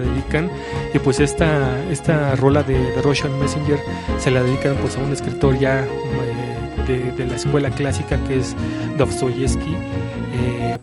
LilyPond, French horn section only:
\new Staff \with { instrumentName = "French horn section" } { \time 3/4 \key des \lydian \tempo 4 = 134 aes'4 bes'4 aes'4 | aes'4. r4. | bes'4 c''4 bes'4 | c''4 des''8 ees'8 f'4 |
aes'4 bes'4 aes'8 f'16 ees'16 | f'2 r8 aes'8 | \key bes \phrygian des'4 ees'4 f'4 | des'4. ces'8 des'8 f'8 | }